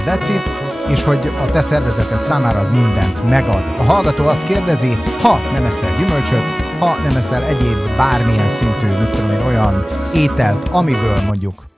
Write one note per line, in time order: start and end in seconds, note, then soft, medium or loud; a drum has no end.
0.00 11.31 C#3 medium
0.00 3.49 G#3 medium
0.00 3.49 B3 medium
0.00 2.93 C#4 loud
0.00 3.49 E4 loud
0.00 0.20 F#4 loud
0.00 2.93 C#5 loud
0.09 0.17 C#2 loud
0.09 0.19 E4 medium
0.09 0.20 G#4 medium
0.09 0.20 B4 medium
0.09 muted conga soft
0.09 high conga medium
0.21 0.39 C#3 medium
0.21 0.35 E3 medium
0.21 0.35 B3 medium
0.21 0.35 D#4 medium
0.21 0.73 F#4 loud
0.21 muted clean electric guitar stroke soft
0.21 open hi-hat medium
0.21 low conga medium
0.46 0.52 C#3 medium
0.46 0.60 B3 medium
0.46 0.60 D#4 medium
0.46 0.66 E4 medium
0.46 0.60 G#4 medium
0.46 0.59 B4 loud
0.46 kick loud
0.46 closed hi-hat medium
0.46 muted conga soft
0.60 0.68 C#3 medium
0.60 0.72 C#3 medium
0.60 muted clean electric guitar stroke soft
0.71 0.86 B3 medium
0.71 0.86 D#4 medium
0.71 1.24 E4 loud
0.71 muted clean electric guitar stroke soft
0.71 open hi-hat medium
0.85 0.94 C#2 loud
0.85 0.96 E4 medium
0.85 0.96 G#4 medium
0.85 0.97 B4 medium
0.85 high conga medium
0.97 1.17 E4 medium
0.97 1.10 G#4 medium
0.97 1.09 B4 medium
0.97 kick loud
0.97 snare loud
0.97 closed hi-hat medium
0.97 muted conga soft
1.10 1.23 E3 medium
1.10 1.23 B3 medium
1.10 1.23 D#4 medium
1.10 muted clean electric guitar stroke soft
1.10 muted conga soft
1.10 high conga medium
1.22 1.41 C2 medium
1.22 1.36 C#3 medium
1.22 1.49 F#4 medium
1.22 muted clean electric guitar stroke soft
1.22 open hi-hat medium
1.22 low conga medium
1.37 1.49 E3 medium
1.37 1.49 B3 medium
1.37 1.49 D#4 loud
1.37 1.48 E4 medium
1.37 1.48 G#4 medium
1.37 1.49 B4 medium
1.47 1.66 C#2 loud
1.47 1.62 C#3 medium
1.47 1.72 C#4 medium
1.47 1.72 E4 medium
1.47 1.72 G#4 medium
1.47 1.73 B4 medium
1.47 kick loud
1.47 closed hi-hat medium
1.63 1.67 B3 soft
1.63 1.67 D#4 soft
1.73 1.92 C#2 loud
1.73 1.88 E3 medium
1.73 1.88 B3 medium
1.73 2.76 C#4 loud
1.73 1.88 D#4 medium
1.73 muted clean electric guitar stroke soft
1.73 open hi-hat medium
1.73 high conga medium
1.88 1.99 E4 medium
1.88 1.99 G#4 medium
1.88 1.99 B4 medium
1.88 snare soft
1.99 muted clean electric guitar stroke soft
1.99 kick loud
1.99 snare loud
1.99 closed hi-hat medium
1.99 muted conga soft
2.13 2.22 C#2 loud
2.13 2.24 E4 medium
2.13 2.24 G#4 medium
2.13 2.25 B4 medium
2.13 high conga medium
2.25 2.43 C#3 loud
2.25 2.38 E3 medium
2.25 2.39 B3 medium
2.25 2.39 D#4 loud
2.25 muted clean electric guitar stroke medium
2.25 open hi-hat medium
2.25 low conga medium
2.38 muted clean electric guitar stroke soft
2.51 2.56 C#3 soft
2.51 2.64 B3 medium
2.51 2.64 D#4 medium
2.51 muted clean electric guitar stroke soft
2.51 kick loud
2.51 closed hi-hat medium
2.51 muted conga soft
2.64 2.76 C#3 medium
2.64 2.73 C#3 loud
2.64 muted clean electric guitar stroke medium
2.64 muted conga soft
2.75 2.90 B3 medium
2.75 2.90 D#4 medium
2.75 2.89 E4 loud
2.75 3.11 F#4 loud
2.75 2.88 G#4 loud
2.75 2.87 B4 loud
2.75 open hi-hat medium
2.88 2.99 C#2 loud
2.88 3.01 B4 medium
2.88 high conga medium
3.01 3.20 E2 medium
3.01 3.10 E4 medium
3.01 muted clean electric guitar stroke soft
3.01 kick loud
3.01 snare loud
3.01 closed hi-hat medium
3.01 muted conga soft
3.10 3.19 F#4 medium
3.15 3.28 E3 medium
3.15 3.27 G#3 medium
3.15 3.28 B3 medium
3.15 3.28 D#4 medium
3.15 3.26 E4 medium
3.15 3.27 G#4 medium
3.15 3.27 B4 medium
3.15 muted conga soft
3.15 high conga medium
3.27 3.45 D2 medium
3.27 3.41 C#3 medium
3.27 3.35 A#3 medium
3.27 3.79 E4 loud
3.27 3.35 A#4 medium
3.27 muted clean electric guitar stroke soft
3.27 open hi-hat medium
3.27 low conga medium
3.35 3.44 B3 medium
3.35 3.44 B4 loud
3.41 3.53 E3 medium
3.41 3.53 B3 medium
3.41 3.52 C#4 medium
3.41 3.54 D#4 medium
3.41 3.53 C#5 medium
3.41 muted clean electric guitar stroke soft
3.52 3.71 D#2 loud
3.52 3.67 D#3 medium
3.52 7.57 F#3 medium
3.52 5.55 A#3 medium
3.52 3.76 C#4 medium
3.52 7.18 D#4 loud
3.52 7.57 D#4 medium
3.52 3.76 F#4 medium
3.52 3.77 A#4 medium
3.52 7.19 D#5 loud
3.52 kick loud
3.52 closed hi-hat medium
3.52 muted conga soft
3.66 3.71 A#3 soft
3.66 3.71 C#4 soft
3.78 3.96 D#2 loud
3.78 3.92 F#3 medium
3.78 3.92 A#3 medium
3.78 3.92 C#4 medium
3.78 4.31 G#4 loud
3.78 muted clean electric guitar stroke medium
3.78 open hi-hat medium
3.78 high conga soft
3.91 4.03 C#4 medium
3.91 4.03 F#4 medium
3.91 4.04 A#4 medium
3.91 snare soft
4.03 kick loud
4.03 snare loud
4.03 closed hi-hat medium
4.17 4.26 D#2 loud
4.17 4.29 C#4 medium
4.17 4.29 F#4 medium
4.17 4.29 A#4 loud
4.17 high conga medium
4.29 4.47 D#3 loud
4.29 4.43 F#3 medium
4.29 4.43 A#3 medium
4.29 4.43 C#4 loud
4.29 4.79 F#4 medium
4.29 open hi-hat medium
4.29 low conga medium
4.54 4.61 D#3 medium
4.54 4.68 A#3 medium
4.54 4.75 C#4 medium
4.54 4.69 C#4 medium
4.54 4.68 F#4 medium
4.54 4.67 A#4 medium
4.54 kick loud
4.54 closed hi-hat medium
4.68 4.77 D#3 loud
4.68 4.81 D#3 medium
4.68 muted clean electric guitar stroke medium
4.68 muted conga soft
4.79 4.93 A#3 medium
4.79 4.94 C#4 medium
4.79 muted clean electric guitar stroke soft
4.79 open hi-hat medium
4.93 5.02 D#2 loud
4.93 5.04 C#4 medium
4.93 5.05 F#4 medium
4.93 5.05 A#4 medium
4.93 high conga medium
5.05 5.25 C#4 medium
5.05 5.19 F#4 medium
5.05 5.60 F#4 loud
5.05 5.19 A#4 medium
5.05 kick loud
5.05 snare loud
5.05 closed hi-hat medium
5.19 5.31 F#3 medium
5.19 5.32 A#3 medium
5.19 5.32 C#4 medium
5.19 muted clean electric guitar stroke soft
5.19 high conga medium
5.32 5.50 D2 medium
5.32 5.45 D#3 medium
5.32 muted clean electric guitar stroke soft
5.32 open hi-hat medium
5.32 low conga medium
5.44 5.57 F#3 medium
5.44 5.57 A#3 medium
5.44 5.57 C#4 medium
5.44 5.55 C#4 medium
5.44 5.56 F#4 medium
5.44 5.56 A#4 medium
5.56 5.75 D#2 loud
5.56 5.71 D#3 medium
5.56 11.31 G#3 medium
5.56 5.80 C#4 medium
5.56 5.81 F#4 medium
5.56 5.85 G#4 loud
5.56 5.81 A#4 medium
5.56 kick loud
5.56 closed hi-hat medium
5.71 5.76 A#3 soft
5.71 5.76 C#4 soft
5.71 muted conga soft
5.82 6.00 D#2 loud
5.82 5.96 F#3 medium
5.82 5.96 A#3 medium
5.82 5.96 C#4 medium
5.82 6.85 F#4 loud
5.82 muted clean electric guitar stroke soft
5.82 open hi-hat medium
5.82 high conga medium
5.95 6.06 C#4 medium
5.95 6.06 F#4 medium
5.95 6.07 A#4 medium
5.95 snare soft
6.07 muted clean electric guitar stroke soft
6.07 kick loud
6.07 snare loud
6.07 closed hi-hat medium
6.20 6.30 D#2 loud
6.20 6.32 C#4 medium
6.20 6.32 F#4 medium
6.20 6.33 A#4 loud
6.20 high conga loud
6.33 6.51 D#3 loud
6.33 6.47 F#3 medium
6.33 6.47 A#3 medium
6.33 6.47 C#4 loud
6.33 open hi-hat medium
6.33 low conga medium
6.58 6.65 D#3 soft
6.58 6.73 A#3 medium
6.58 6.73 C#4 medium
6.58 muted clean electric guitar stroke soft
6.58 kick loud
6.58 closed hi-hat medium
6.58 muted conga soft
6.72 6.81 D#3 loud
6.72 6.85 D#3 medium
6.72 muted conga soft
6.83 6.98 A#3 medium
6.83 6.97 C#4 medium
6.83 6.98 C#4 medium
6.83 6.97 F#4 medium
6.83 7.09 F#4 loud
6.83 6.96 A#4 loud
6.83 open hi-hat medium
6.97 7.06 D#2 loud
6.97 7.08 C#4 medium
6.97 7.09 F#4 medium
6.97 7.09 A#4 medium
6.97 high conga medium
7.09 7.28 F#2 medium
7.09 7.38 E4 medium
7.09 muted clean electric guitar stroke soft
7.09 kick loud
7.09 snare loud
7.09 closed hi-hat medium
7.09 muted conga soft
7.24 7.36 F#3 medium
7.24 7.36 A#3 medium
7.24 7.36 C#4 medium
7.24 7.33 C#4 medium
7.24 7.34 F#4 medium
7.24 7.35 F#4 medium
7.24 7.35 A#4 medium
7.24 high conga medium
7.35 7.53 C2 medium
7.35 7.49 D#3 medium
7.35 7.44 G#3 medium
7.35 7.44 G#4 medium
7.35 7.88 G#4 loud
7.35 muted clean electric guitar stroke medium
7.35 open hi-hat medium
7.35 low conga medium
7.44 7.52 A#3 medium
7.44 7.53 A#4 medium
7.49 7.61 F#3 medium
7.49 7.61 A#3 medium
7.49 7.61 C#4 medium
7.49 muted clean electric guitar stroke soft
7.53 7.61 B3 medium
7.53 7.61 B4 medium
7.60 7.79 C#2 loud
7.60 7.74 C#3 medium
7.60 11.31 B3 medium
7.60 11.31 C#4 medium
7.60 7.84 E4 medium
7.60 11.31 E4 medium
7.60 7.85 G#4 medium
7.60 7.85 B4 medium
7.60 11.31 C#5 medium
7.60 kick loud
7.60 closed hi-hat medium
7.76 7.80 B3 soft
7.76 7.80 D#4 soft
7.85 8.04 C#2 loud
7.85 8.00 E3 medium
7.85 8.00 B3 medium
7.85 8.00 D#4 medium
7.85 8.37 F#4 loud
7.85 muted clean electric guitar stroke soft
7.85 open hi-hat medium
7.85 high conga medium
7.99 8.09 E4 soft
7.99 8.10 G#4 medium
7.99 8.11 B4 medium
7.99 snare soft
8.11 muted clean electric guitar stroke soft
8.11 kick loud
8.11 snare loud
8.11 closed hi-hat medium
8.24 8.33 C#2 loud
8.24 8.35 E4 medium
8.24 8.36 G#4 medium
8.24 8.36 B4 loud
8.24 muted conga soft
8.24 high conga loud
8.36 8.55 C#3 loud
8.36 8.51 E3 medium
8.36 8.51 B3 medium
8.36 8.51 D#4 medium
8.36 8.91 F#4 loud
8.36 muted clean electric guitar stroke medium
8.36 open hi-hat medium
8.36 low conga medium
8.49 muted clean electric guitar stroke soft
8.61 8.68 C#3 medium
8.61 8.76 B3 medium
8.61 8.77 D#4 medium
8.61 8.82 E4 medium
8.61 8.75 G#4 medium
8.61 8.74 B4 medium
8.61 kick loud
8.61 closed hi-hat medium
8.75 8.88 C#3 medium
8.75 8.84 C#3 loud
8.75 muted clean electric guitar stroke soft
8.75 muted conga soft
8.87 9.02 B3 medium
8.87 9.02 D#4 medium
8.87 9.41 E4 loud
8.87 muted clean electric guitar stroke soft
8.87 open hi-hat medium
9.00 9.10 C#2 loud
9.00 9.11 E4 soft
9.00 9.11 G#4 medium
9.00 9.12 B4 medium
9.00 high conga medium
9.12 9.33 E4 medium
9.12 9.26 G#4 medium
9.12 9.25 B4 medium
9.12 kick loud
9.12 snare loud
9.12 closed hi-hat medium
9.26 9.39 E3 medium
9.26 9.40 B3 medium
9.26 9.40 D#4 medium
9.26 muted clean electric guitar stroke soft
9.26 high conga medium
9.38 9.57 C2 medium
9.38 9.53 C#3 medium
9.38 9.67 F#4 medium
9.38 muted clean electric guitar stroke soft
9.38 open hi-hat medium
9.38 low conga medium
9.51 9.64 E3 medium
9.51 9.64 B3 medium
9.51 9.65 D#4 medium
9.51 9.62 E4 medium
9.51 9.62 G#4 medium
9.51 9.63 B4 medium
9.63 9.82 C#2 loud
9.63 9.78 C#3 medium
9.63 9.90 C#4 medium
9.63 9.87 E4 medium
9.63 9.87 G#4 medium
9.63 9.88 B4 loud
9.63 kick loud
9.63 closed hi-hat medium
9.63 muted conga soft
9.78 9.83 B3 soft
9.78 9.83 D#4 soft
9.78 muted conga soft
9.89 10.08 C#2 loud
9.89 10.04 E3 medium
9.89 10.04 B3 medium
9.89 10.61 C#4 medium
9.89 10.04 D#4 medium
9.89 muted clean electric guitar stroke soft
9.89 open hi-hat medium
9.89 high conga medium
10.02 10.14 E4 soft
10.02 10.14 G#4 medium
10.02 10.15 B4 medium
10.02 snare soft
10.14 muted clean electric guitar stroke soft
10.14 kick loud
10.14 snare loud
10.14 closed hi-hat medium
10.14 muted conga soft
10.28 10.37 C#2 loud
10.28 10.39 E4 medium
10.28 10.39 G#4 medium
10.28 10.39 B4 loud
10.28 muted conga soft
10.28 high conga medium
10.40 10.59 C#3 loud
10.40 10.54 E3 loud
10.40 10.54 B3 medium
10.40 10.55 D#4 loud
10.40 muted clean electric guitar stroke soft
10.40 open hi-hat medium
10.40 low conga loud
10.54 muted clean electric guitar stroke soft
10.65 10.72 C#3 soft
10.65 10.80 B3 medium
10.65 10.80 D#4 medium
10.65 muted clean electric guitar stroke soft
10.65 kick loud
10.65 closed hi-hat medium
10.65 muted conga soft
10.79 10.88 C#3 loud
10.79 10.92 C#3 medium
10.79 muted clean electric guitar stroke medium
10.90 11.06 B3 medium
10.90 11.06 D#4 medium
10.90 11.04 E4 loud
10.90 11.21 F#4 loud
10.90 11.03 G#4 medium
10.90 11.03 B4 loud
10.90 open hi-hat medium
11.04 11.14 C#2 loud
11.04 11.15 E4 soft
11.04 11.15 G#4 medium
11.04 11.16 B4 medium
11.04 high conga medium
11.16 11.31 E2 medium
11.16 11.31 E4 loud
11.16 muted clean electric guitar stroke soft
11.16 kick medium
11.16 snare loud
11.16 closed hi-hat medium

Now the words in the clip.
decit, és hogy a te szervezeted számára az mindent megad. A hallgató azt kérdezi, ha nem eszel gyümölcsöt, ha nem eszel egyéb bármilyen szintű, mit tudom én, olyan ételt, amiből mondjuk